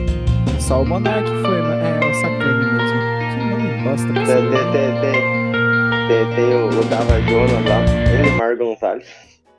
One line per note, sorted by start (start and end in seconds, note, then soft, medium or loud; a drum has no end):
0.00 0.15 A#1 medium
0.00 0.85 A#2 medium
0.00 0.67 A#3 medium
0.00 0.46 C4 medium
0.00 0.27 F4 medium
0.08 0.91 D#3 medium
0.08 kick medium
0.08 closed hi-hat medium
0.27 0.44 A#1 medium
0.27 1.25 F4 medium
0.27 kick medium
0.27 snare soft
0.27 closed hi-hat medium
0.47 0.64 D2 medium
0.47 0.90 C4 medium
0.47 snare medium
0.47 closed hi-hat medium
0.67 0.84 D#2 medium
0.67 1.06 A#3 medium
0.67 closed hi-hat medium
0.86 2.42 A#2 medium
0.86 2.41 A3 medium
0.86 2.41 F5 medium
0.86 5.50 A5 medium
0.86 2.41 D6 medium
1.06 1.44 A3 medium
1.06 1.42 A4 medium
1.25 2.81 F4 medium
1.45 1.83 A3 medium
1.45 2.02 D5 loud
1.65 2.03 D4 medium
1.84 2.22 A3 medium
2.02 2.47 D4 medium
2.02 2.39 C5 loud
2.24 2.47 A3 medium
2.40 3.78 A#2 medium
2.40 5.51 A#3 medium
2.40 3.78 G4 medium
2.40 2.78 A#4 medium
2.40 8.40 F5 medium
2.62 3.00 A#3 medium
2.79 2.91 F4 medium
2.79 3.74 A#4 medium
2.91 3.83 G4 medium
3.01 3.40 A#3 medium
3.21 3.58 D#4 medium
3.40 4.17 A#3 medium
3.60 3.83 D#4 medium
3.79 3.97 A#2 medium
3.79 5.52 C5 medium
3.98 5.53 A#2 medium
4.16 4.56 A#3 medium
4.16 4.53 A4 medium
4.37 5.92 F4 medium
4.55 4.95 A#3 medium
4.55 5.13 D5 loud
4.76 5.14 C4 medium
4.95 5.34 A#3 medium
5.14 5.58 C4 medium
5.14 5.51 C5 loud
5.34 5.73 A#3 medium
5.54 7.08 A#2 medium
5.54 5.91 A#4 medium
5.54 7.08 A#4 medium
5.54 7.08 G5 medium
5.54 7.06 D6 medium
5.73 6.12 A#3 medium
5.92 7.13 G4 medium
5.92 6.85 A#4 medium
6.12 6.51 A#3 medium
6.32 6.69 D4 medium
6.51 6.90 A#3 medium
6.71 7.13 D4 medium
6.71 snare medium
6.80 snare medium
6.90 7.28 A#3 medium
6.90 snare medium
7.00 snare medium
7.07 7.26 A#1 loud
7.07 8.40 A#2 medium
7.07 7.39 A#2 loud
7.07 7.39 F3 loud
7.07 7.39 A3 loud
7.07 8.40 A#3 medium
7.07 7.38 D4 medium
7.07 8.40 A5 medium
7.07 8.40 D6 medium
7.07 kick loud
7.07 closed hi-hat medium
7.11 7.37 F4 medium
7.28 7.67 A#3 medium
7.28 7.64 A4 medium
7.28 closed hi-hat medium
7.38 7.55 A#1 medium
7.38 7.66 A3 soft
7.38 7.67 D4 soft
7.38 7.67 F4 medium
7.48 8.40 A4 medium
7.48 snare loud
7.48 closed hi-hat medium
7.66 7.93 A#1 loud
7.66 7.96 F3 medium
7.66 7.97 A3 medium
7.66 8.06 A#3 medium
7.66 7.96 D4 medium
7.66 7.95 F4 medium
7.66 8.21 D5 loud
7.66 closed hi-hat medium
7.86 8.24 D4 medium
7.86 kick medium
7.86 closed hi-hat loud
7.96 8.24 A3 soft
7.96 8.25 D4 soft
7.96 8.25 F4 medium
8.06 8.39 A#1 loud
8.06 8.40 A#3 medium
8.06 kick medium
8.06 snare soft
8.06 closed hi-hat medium
8.24 8.40 F3 medium
8.24 8.40 A3 medium
8.24 8.40 D4 medium
8.24 8.40 F4 medium
8.24 8.40 C5 medium
8.24 snare loud
8.24 closed hi-hat medium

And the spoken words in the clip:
Só o Monark foi, ma- é, o Sakane mesmo. Que nome bosta pro Tem, tem, tem, tem, tem o, o Dava Jonas lá, Elimar Gonzalez.